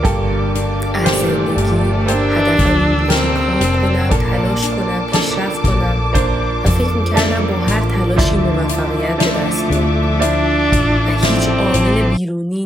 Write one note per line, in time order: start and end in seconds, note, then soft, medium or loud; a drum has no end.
0.00 1.53 G2 medium
0.00 1.09 A#3 medium
0.00 1.00 A#3 medium
0.00 0.55 D4 medium
0.00 1.01 G4 medium
0.00 1.06 A4 medium
0.00 8.14 D5 medium
0.00 2.04 D6 medium
0.05 1.53 G1 medium
0.05 4.12 G2 medium
0.05 4.08 G4 medium
0.05 1.01 A4 medium
0.05 8.15 A5 medium
0.05 kick loud
0.05 closed hi-hat medium
0.55 2.08 D4 medium
0.55 closed hi-hat medium
1.04 2.02 A#2 medium
1.04 2.02 G4 medium
1.04 2.59 A4 medium
1.04 2.02 C5 medium
1.04 snare loud
1.04 closed hi-hat medium
1.09 2.13 A3 medium
1.57 2.55 G1 medium
1.57 closed hi-hat medium
2.06 3.04 A#3 medium
2.06 3.60 D4 medium
2.06 3.04 G4 medium
2.06 3.05 C5 medium
2.06 4.10 E6 medium
2.06 closed hi-hat medium
2.12 3.14 D4 loud
2.59 3.57 D2 medium
2.59 5.13 A4 medium
2.59 kick loud
2.59 closed hi-hat medium
3.08 4.05 A#3 medium
3.08 5.17 A#3 medium
3.08 4.06 G4 medium
3.08 4.06 A#4 medium
3.08 snare loud
3.08 closed hi-hat medium
3.13 4.14 C4 loud
3.60 4.11 F1 medium
3.60 4.63 D4 medium
3.60 closed hi-hat medium
4.09 5.60 A#1 loud
4.09 5.60 A#2 medium
4.09 12.18 F3 medium
4.09 5.07 A#3 medium
4.09 5.14 A#3 medium
4.09 5.08 D4 medium
4.09 5.08 A4 medium
4.09 8.14 D6 medium
4.09 kick loud
4.09 closed hi-hat medium
4.62 6.15 D4 medium
4.62 closed hi-hat medium
5.12 6.09 A#3 medium
5.12 6.10 D4 medium
5.12 6.65 A4 medium
5.12 6.10 A4 medium
5.12 snare loud
5.12 closed hi-hat medium
5.64 6.62 A#1 medium
5.64 7.16 A#3 medium
5.64 kick medium
5.64 closed hi-hat medium
6.13 7.10 A#3 medium
6.13 7.11 D4 medium
6.13 7.67 D4 medium
6.13 7.11 C5 medium
6.13 kick medium
6.13 closed hi-hat medium
6.66 7.63 F2 medium
6.66 9.20 A4 medium
6.66 kick medium
6.66 closed hi-hat medium
7.14 8.12 A#3 medium
7.14 8.29 A#3 medium
7.14 8.12 D4 medium
7.14 8.13 A4 medium
7.14 snare loud
7.14 closed hi-hat medium
7.67 8.18 A1 medium
7.67 8.69 D4 medium
7.67 closed hi-hat medium
8.16 9.67 D2 loud
8.16 9.66 D3 medium
8.16 12.18 D3 medium
8.16 9.14 F3 medium
8.16 9.14 D4 medium
8.16 9.15 E4 medium
8.16 12.18 E5 medium
8.16 12.18 A5 medium
8.16 12.18 D6 medium
8.16 kick loud
8.16 closed hi-hat medium
8.69 10.21 E4 medium
8.69 closed hi-hat medium
9.18 10.16 F3 medium
9.18 10.23 A3 medium
9.18 10.16 D4 medium
9.18 10.16 E4 medium
9.18 10.72 A4 medium
9.18 snare loud
9.18 closed hi-hat medium
9.70 10.68 D2 medium
9.70 11.23 D4 medium
9.70 closed hi-hat medium
10.19 11.17 F3 medium
10.19 11.18 D4 medium
10.19 11.25 D4 loud
10.19 11.18 E4 medium
10.19 11.73 E4 medium
10.19 closed hi-hat medium
10.72 11.70 A1 medium
10.72 12.18 A4 medium
10.72 kick medium
10.72 closed hi-hat medium
11.22 12.18 F3 medium
11.22 12.18 C4 loud
11.22 12.18 D4 medium
11.22 12.18 D4 soft
11.22 12.18 E4 medium
11.22 snare loud
11.22 closed hi-hat medium
11.74 12.18 A1 medium
11.74 12.18 E4 medium
11.74 closed hi-hat medium